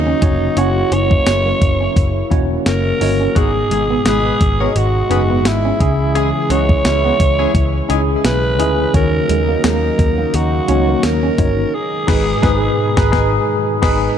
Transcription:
Already playing: D#2 C#3 F#3 A#3 C#4 D#4 F#4 C#5
0.07 C#4
0.22 F1 A#3 C#4 D#4 F#4 C#5, kick, closed hi-hat
0.56 F#1 A#3 C#4 E4 F#4 C#5, closed hi-hat
0.76 muted clean electric guitar stroke
0.92 F#1 C#4 C#5, closed hi-hat
1.11 kick
1.26 F#1, snare, closed hi-hat, tambourine
1.46 A#3
1.61 F#1, muted clean electric guitar stroke, kick, closed hi-hat
1.81 C#4
1.96 F#1, kick, closed hi-hat
2.31 E1 A#3 C#4 D#4 E4 F#4 C#5, kick, closed hi-hat
2.66 F#1 A#4, muted clean electric guitar stroke, snare, closed hi-hat, tambourine
3.00 G1 A#3 C#4 D#4 E4 F#4 C#5, open hi-hat
3.21 C#4
3.35 G#1 G#2 B2 F#3 G#3 B3 D#4 F#4 G#4 D#5, kick, closed hi-hat
3.55 muted clean electric guitar stroke
3.71 G#1 G#3 B3 D#4 G#4, closed hi-hat
3.90 B3
4.05 G#1 G#3 B3 D#4 G#4 B4, snare, closed hi-hat, tambourine
4.25 B3 D#4 G#4 B4, muted clean electric guitar stroke
4.41 G#1, kick, closed hi-hat
4.60 B3 C#4 F#4 A#4 C#5
4.70 G#4
4.76 G#1 F#4, muted clean electric guitar stroke, closed hi-hat
5.10 F#1 B3 C#4 D#4 G#4 B4, closed hi-hat
5.30 B3
5.45 G#1 E4, muted clean electric guitar stroke, snare, closed hi-hat, tambourine
5.65 C#4
5.80 C#2 C#3 E3 C#4 D#4 E4 G#4, kick, closed hi-hat
6.15 G#3 C#4 E4 G#4, closed hi-hat
6.34 muted clean electric guitar stroke
6.50 C#2 F#3 B3 C#4 D#4 F#4 C#5, closed hi-hat
6.69 kick
6.85 C#2 E3 G#3 C#4 E4, snare, closed hi-hat, tambourine
7.04 F#3 B3 D#4 F#4
7.20 C#2, muted clean electric guitar stroke, kick, closed hi-hat
7.39 G#3 C#4 E4 G#4
7.55 C#2, kick, closed hi-hat
7.89 C#2 G#3 C#4 D#4 E4 G#4, closed hi-hat
8.24 B1 B4, muted clean electric guitar stroke, snare, closed hi-hat, tambourine
8.59 D2 C#4 D#4 E4 G#4, closed hi-hat
8.79 C#4
8.94 D#2 D#3 F#3 A#3 C#4 D#4 F#4 A#4 C#5, kick, closed hi-hat
9.13 muted clean electric guitar stroke
9.29 D#2 G#3, closed hi-hat
9.48 A#3
9.64 D#2 G#3 A#4, snare, closed hi-hat, tambourine
9.83 muted clean electric guitar stroke
9.99 D#2, kick, closed hi-hat
10.18 A#3
10.34 D#2 F#4, muted clean electric guitar stroke, closed hi-hat
10.68 C#2 A#3 C#4 D#4 F#4 C#5, closed hi-hat
10.88 A#3
11.03 D#2 A#4, muted clean electric guitar stroke, snare, closed hi-hat, tambourine
11.23 C#4
11.38 G1 A#3 C#4 D#4 F#4 C#5, kick, closed hi-hat
11.74 B2 D#3 G#3 D#4 G#4
12.07 G#1 G#2 B3 D#4 G#4 B4, kick, snare, crash
12.42 G#1 G#2 B3 D#4 G#4 B4, kick, snare
12.96 G#1 B3 D#4 G#4 B4, kick, snare
13.11 G#1 B3 D#4 G#4 B4, kick, snare
13.81 G#1 B3 D#4 G#4 B4, kick, snare, crash

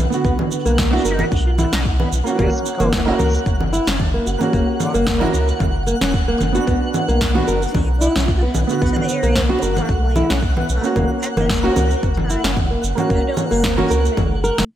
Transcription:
Already playing: F#5
0.10 D3 B3, shaker
0.14 F#4
0.25 B1 B3, kick, shaker
0.39 low conga
0.51 shaker
0.66 B1 A#3, shaker
0.78 kick, snare, low conga, shaker
0.91 B3 D4 E4 F#4
1.05 F#1 A#4, shaker
1.19 low conga, shaker
1.32 B1, kick, shaker
1.58 E4, low conga, shaker
1.73 B1 C#4, snare, shaker
1.85 kick, shaker
2.00 B3, low conga
2.12 B1, shaker
2.24 A#3 C#4, shaker
2.28 F#4
2.39 F#1 A#3, kick, low conga, shaker
2.66 shaker
2.80 F#1 A#3, low conga, shaker
2.93 kick, snare
3.06 A#3 C#4 E4 F#4
3.19 C#2 A#4, low conga, shaker
3.34 shaker
3.46 F#1, kick, shaker
3.61 low conga
3.73 E4, shaker
3.87 F#1 C#4, snare, shaker
4.00 kick, low conga, shaker
4.14 A#3
4.26 F#1, shaker
4.39 A#3 C#4 F#4, low conga, shaker
4.53 F#1 A#3, kick, shaker
4.80 low conga, shaker
4.94 F#1 A#3, shaker
5.07 kick, snare, shaker
5.20 A#3 C#4 E4 F#4, low conga
5.34 C#2 A#4, shaker
5.48 shaker
5.60 F#1, kick, low conga, shaker
5.87 A#3, shaker
6.01 E1 C#4, snare, low conga, shaker
6.14 kick, shaker
6.28 A#3
6.40 F#1, low conga, shaker
6.53 B3 D4 F#4, shaker
6.57 F#4
6.67 B1 B3, kick, shaker
6.94 low conga, shaker
7.08 B1 A#3, shaker
7.21 kick, snare, shaker
7.34 B3 D4 F#4, low conga
7.48 F#1 A#4, shaker
7.62 shaker
7.75 B1, kick, low conga, shaker
8.01 E4, shaker
8.16 B1 C#4, snare, low conga, shaker
8.28 kick, shaker
8.43 B3
8.55 B1, low conga, shaker
8.67 D3 B3 F#4, shaker
8.82 B1 B3, kick, shaker
8.96 low conga
9.09 shaker
9.23 B1 A#3, shaker
9.35 kick, snare, low conga, shaker
9.49 B3 D4 F#4
9.62 F#1 A#4, shaker
9.77 low conga, shaker
9.89 B1, kick, shaker
10.16 E4, low conga, shaker
10.30 B1 C#4, snare, shaker
10.42 kick, shaker
10.57 B3, low conga
10.69 B1, shaker
10.81 A#3 C#4 F#4, shaker
10.96 F#1 A#3, kick, low conga, shaker
11.23 shaker
11.37 F#1 A#3, low conga, shaker
11.49 kick, snare, shaker
11.63 A#3 C#4 F#4
11.76 C#2 A#4, low conga, shaker
11.91 shaker
12.03 F#1, kick, shaker
12.17 low conga
12.30 E4, shaker
12.44 F#1 C#4, snare, shaker
12.57 kick, low conga, shaker
12.71 A#3
12.83 F#1, shaker
12.95 A#3 C#4 F#4, low conga, shaker
13.10 F#1 A#3, kick, shaker
13.37 low conga, shaker
13.51 F#1 A#3, shaker
13.64 kick, snare, shaker
13.77 A#3 C#4 F#4, low conga
13.90 C#2 A#4, shaker
14.05 shaker
14.17 F#1, kick, low conga, shaker
14.44 A#4, shaker
14.58 F#1 A#3, snare, low conga, shaker

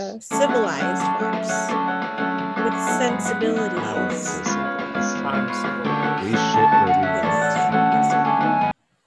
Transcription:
0.30 D3 F#3 A3 C#4 D4 A4 C#5 F#5, kick, ride
0.49 A4 C#5 F#5, cross-stick
0.64 muted cavaquinho stroke, ride
0.80 F#3 A3 C#4 A4 C#5 F#5, kick, ride
1.00 A2 D4 A4 C#5 F#5, kick, cross-stick, ride
1.19 F#3 A3 C#4 A4 C#5 F#5
1.33 muted cavaquinho stroke, cross-stick, ride
1.49 A4 C#5 F#5, kick, ride
1.69 D3 F#3 A3 C#4 D4 A4 C#5 F#5, kick, cross-stick, ride
1.87 A4 C#5 F#5
2.02 cross-stick, ride
2.18 F#3 A3 C#4 A4 C#5 F#5, kick, ride
2.38 A2, kick, ride
2.56 F#3 A3 C#4 A4 C#5 F#5, cross-stick
2.71 D4 A4 C#5 F#5, ride
2.87 F#3 B3 D#4 A4 C#5 F#5, kick, cross-stick, ride
3.07 G#2 D#4 G#4 B4 F#5, kick, ride
3.25 G#4 B4 F#5, cross-stick
3.40 F#3 B3 D#4, muted cavaquinho stroke, ride
3.56 G#4 B4 F#5, kick, ride
3.76 D#3 D#4 G#4 B4 F#5, kick, cross-stick, ride
3.95 F#3 B3 D#4 G#4 B4 F#5
4.10 muted cavaquinho stroke, cross-stick, ride
4.25 G#4 B4 F#5, kick, ride
4.45 C#3 G#3 B3 F4 B4 C#5 F5, kick, cross-stick, ride
4.64 B4 C#5 F5
4.79 cross-stick, ride
4.94 G#3 B3 F4 B4 C#5 F5, kick, ride
5.15 G#2, kick, ride
5.33 G#3 B3 F4 B4 C#5 F5, cross-stick
5.48 F4 B4 C#5 F5, ride
5.64 B4 C#5 F5, kick, cross-stick, ride
5.84 D2 D3 A3 C#4 D4 F#4 A4 C#5 F#5, kick, crash
6.03 A4 C#5 F#5, cross-stick
6.17 muted cavaquinho stroke, ride
6.30 A1 A3 C#4 F#4 C#5 F#5, kick, cross-stick, ride
6.34 A4
6.53 D2 A2 D4 A4 C#5 F#5 A5, kick, ride
6.71 A3 C#4 F#4 A4 C#5 F#5, cross-stick
6.87 F#5, muted cavaquinho stroke, ride
7.03 A4 C#5 E5 F#5, kick, ride
7.23 A1 D3 A3 D4 F#4 A4 C#5 D5 F#5, kick, cross-stick, ride
7.41 A4 C#5 F#5
7.56 F#5, cross-stick, ride
7.69 A1 A3 F#5, kick, ride
7.73 C#4 F#4 A4 C#5
7.92 D2 A2, kick, ride
8.10 A3 C#4 F#4 A4 C#5 F#5, cross-stick
8.25 D4 A4 C#5 F#5 G#5, ride
8.38 D2 F#3 F#5, kick, cross-stick, ride
8.42 B3 D#4 A4 C#5
8.61 G#1 G#2 D#4 G#4 B4 F#5, kick, ride

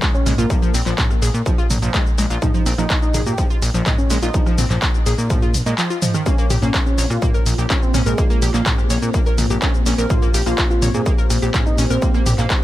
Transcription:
0.02 G#3, kick, clap, shaker
0.14 C#4, shaker
0.26 A#1 G#3, cross-stick, mid tom, open hi-hat, shaker
0.38 A#1 A#3 F4, shaker
0.50 F3, kick, shaker
0.62 F3, shaker
0.74 A#1 C4, open hi-hat, shaker
0.86 A#1 F3, clap, shaker
0.98 kick, clap, mid tom, shaker
1.11 cross-stick, shaker
1.22 A#1 G#4, open hi-hat, shaker
1.34 A#2, shaker
1.46 F3, kick, shaker
1.58 F4, shaker
1.70 A#1, mid tom, open hi-hat, shaker
1.82 A#1 F3, shaker
1.94 G#3, kick, cross-stick, clap, shaker
2.06 shaker
2.18 A#1 G#3, open hi-hat, shaker
2.30 A#1 F4, shaker
2.42 F3 D#4, kick, mid tom, shaker
2.54 F3, shaker
2.66 A#1 C4, open hi-hat, shaker
2.78 A#1 F3 D#4, cross-stick, shaker
2.90 kick, clap, shaker
3.02 D#4, shaker
3.14 A#1 G#4, mid tom, open hi-hat, shaker
3.26 A#2 G4, shaker
3.38 F3, kick, shaker
3.50 F4, shaker
3.62 A#1, cross-stick, open hi-hat, shaker
3.74 A#1 F3, shaker
3.86 G#3, kick, clap, mid tom, shaker
3.98 C#4, shaker
4.10 A#1 G#3, open hi-hat, shaker
4.22 A#1 D#4 F4, shaker
4.34 F3, kick, shaker
4.46 F3, cross-stick, shaker
4.58 A#1 C4, mid tom, open hi-hat, shaker
4.70 A#1 F3, clap, shaker
4.82 kick, clap, shaker
4.94 shaker
5.06 A#1 G#4, open hi-hat, shaker
5.18 A#2, shaker
5.30 F3, kick, cross-stick, mid tom, shaker
5.42 F4, shaker
5.54 A#1, open hi-hat, shaker
5.66 A#2 G#3, shaker
5.78 F3, clap, shaker
5.90 F4, shaker
6.02 F3, mid tom, open hi-hat, shaker
6.14 D#3, cross-stick, shaker
6.26 A#3 C4 C#4 F4 C5, kick, cross-stick, shaker
6.38 A#3, shaker
6.50 A#1 G4, mid tom, open hi-hat, shaker
6.62 A#1 A#3 C#4, shaker
6.74 kick, clap, shaker
6.86 C#4, shaker
6.98 A#1 C#5, open hi-hat, shaker
7.10 A#2 F4, cross-stick, shaker
7.22 A#3, kick, mid tom, shaker
7.34 A#4, shaker
7.46 A#1, open hi-hat, shaker
7.58 A#1 G4, shaker
7.70 C#4, kick, clap, shaker
7.82 C4, shaker
7.94 A#1 C#4, cross-stick, mid tom, open hi-hat, shaker
8.06 A#1 G#3 A#4, shaker
8.18 A#3, kick, shaker
8.30 A#3, shaker
8.42 A#1 G4, open hi-hat, shaker
8.54 A#1 A#3, clap, shaker
8.66 kick, clap, mid tom, shaker
8.78 cross-stick, shaker
8.90 A#1 C#5, open hi-hat, shaker
9.02 A#2, shaker
9.14 A#3, kick, shaker
9.26 A#4, shaker
9.38 A#1, mid tom, open hi-hat, shaker
9.50 A#1 G4, shaker
9.62 C#4, kick, cross-stick, clap, shaker
9.74 shaker
9.86 A#1 C#4, open hi-hat, shaker
9.98 A#1 A#4, shaker
10.10 A#3 F4 G4, kick, mid tom, shaker
10.22 A#3, shaker
10.34 A#1 G4, open hi-hat, shaker
10.46 A#1 A#3 F4, cross-stick, shaker
10.58 kick, clap, shaker
10.70 F4, shaker
10.82 A#1 C#5, mid tom, open hi-hat, shaker
10.94 A#2 G#4, shaker
11.06 A#3, kick, shaker
11.18 A#4, shaker
11.30 A#1, cross-stick, open hi-hat, shaker
11.42 A#1 G4, shaker
11.54 C#4, kick, clap, mid tom, shaker
11.66 D#4, shaker
11.78 A#1 C#4, open hi-hat, shaker
11.90 A#1 C4 A#4, shaker
12.02 A#3, kick, shaker
12.14 A#3, cross-stick, shaker
12.26 A#1 G4, mid tom, open hi-hat, shaker
12.38 A#1 A#3, clap, shaker
12.50 kick, clap, shaker

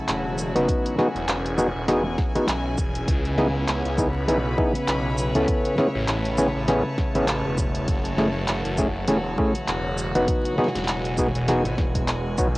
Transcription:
Already playing: C#3 F#3 A3 C#4 E4 F#4 C#5 A5
0.08 E1, clap, closed hi-hat
0.38 shaker
0.55 F#1 B3 D#4 F#4 B4, closed hi-hat
0.68 E3, kick, closed hi-hat
0.86 closed hi-hat
0.98 B3 D#4 F#4 G#4 G#5, snare
1.15 E1, closed hi-hat
1.28 E1, clap, closed hi-hat
1.46 closed hi-hat
1.58 B3 D#4 F#4 G#4, shaker
1.75 E1
1.88 E1 B3 D#4 F#4 G#4, snare, closed hi-hat
2.18 kick, snare
2.35 B3 D#4 F#4 G#4, closed hi-hat
2.48 B1, clap, closed hi-hat
2.78 E1, kick, shaker
2.95 closed hi-hat
3.08 C#2 C#3 B3 B4, kick, closed hi-hat
3.25 closed hi-hat
3.38 B3 D#4 E4 G#4, snare
3.42 C#5
3.68 C#2, clap, closed hi-hat
3.85 C#2, closed hi-hat
3.98 B3 D#4 E4 G#4, kick, shaker
4.12 B5
4.28 B1 B3 D#4 E4 G#4, closed hi-hat
4.58 B3 D#4 E4 G#4, kick
4.75 closed hi-hat
4.88 B1, clap, closed hi-hat
5.18 shaker
5.35 C#2 B3 C#4 E4 A4, closed hi-hat
5.48 A3, kick, closed hi-hat
5.65 closed hi-hat
5.78 B3 C#4 E4 G#4, snare
5.95 A1
6.06 A1 A5, clap, closed hi-hat
6.25 closed hi-hat
6.38 B3 C#4 E4 G#4, shaker
6.55 A1
6.68 B3 C#4 E4 G#4, snare, closed hi-hat
6.98 kick, snare
7.15 A1 B3 C#4 E4 G#4, closed hi-hat
7.28 clap, closed hi-hat
7.45 E1
7.58 kick, shaker
7.75 closed hi-hat
7.88 F#1 E3 F#3 F#4, kick, closed hi-hat
8.05 closed hi-hat
8.18 A3 C#4 E4 G#4, snare
8.48 F#1, clap, closed hi-hat
8.65 F#1, closed hi-hat
8.78 A3 C#4 E4 G#4, kick, shaker
9.07 E1 A3 C#4 E4 G#4, closed hi-hat
9.38 A3 C#4 E4 G#4, kick
9.55 closed hi-hat
9.68 E1, clap, closed hi-hat
9.98 shaker
10.15 F#1 B3 D#4 F#4 B4, closed hi-hat
10.28 B2 G#3, kick, closed hi-hat
10.43 G#5, closed hi-hat
10.58 B3 D#4 F#4 G#4, snare
10.64 snare
10.68 snare
10.75 E1, snare, closed hi-hat
10.78 snare
10.84 E1, snare
10.88 clap, closed hi-hat
11.05 closed hi-hat
11.18 B3 D#4 F#4 G#4, kick, shaker
11.35 E1, closed hi-hat
11.48 B3 D#4 F#4 G#4, snare, closed hi-hat
11.65 G#1, closed hi-hat
11.78 E1, kick, snare
11.95 kick, closed hi-hat
12.08 clap, closed hi-hat
12.38 B1 B3 D#4 F#4 C#5, kick, shaker

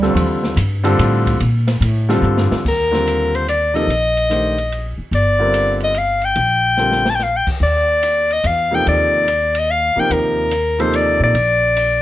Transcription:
Already playing: D2 G3
0.02 D3 G3 C4 F4 A4, snare
0.14 D#2, ride
0.43 snare
0.56 G2, hi-hat pedal, ride
0.84 D3 G3 C4 F4 A4, ride
0.99 A2, hi-hat pedal, ride
1.26 kick, ride
1.40 A#2, ride
1.68 snare, ride
1.81 A2, ride
2.09 D3 G3 C4 F4 A4, snare
2.22 G2, hi-hat pedal
2.37 snare
2.51 muted upright bass stroke, snare
2.65 D#2 A#4, kick, crash
2.91 D3 G3 C4 F4 A#4, snare
3.07 hi-hat pedal, ride
3.35 C5, ride
3.48 D5, hi-hat pedal, ride
3.74 C3 F3 A#3 D#4 A4 D#5, ride
3.87 A#1, ride
4.17 ride
4.30 D#3 A3 D4 G4 C5, hi-hat pedal, ride
4.58 ride
4.72 ride
4.98 muted upright bass stroke
5.11 G1 D5, ride
5.39 D3 G3 C4 F4 A#4
5.54 hi-hat pedal, ride
5.80 D#5, ride
5.94 F5, hi-hat pedal, ride
6.22 G5, ride
6.36 A#1, ride
6.77 D3 G3 C4 F4 A#4, snare, hi-hat pedal
6.92 snare
7.05 snare
7.10 A5
7.15 G5, snare, hi-hat pedal
7.23 F5
7.37 G5
7.47 muted upright bass stroke, kick, crash
7.60 D#2 D5
8.03 hi-hat pedal, ride
8.30 D#5, ride
8.44 E2 F5, hi-hat pedal, ride
8.71 C3 F3 A#3 D#4 A4
8.75 G5
8.87 D#2 D5, ride
9.28 hi-hat pedal, ride
9.55 D#5, ride
9.71 F5
9.96 C3 F3 A#3 D#4 A#4 G5, muted upright bass stroke
10.10 D#2 A#4, ride
10.51 hi-hat pedal, ride
10.79 C3 F3 A#3 D#4 A4 C5, ride
10.93 D5, hi-hat pedal, ride
11.20 A#2 D5
11.34 A#1, ride
11.76 hi-hat pedal, ride

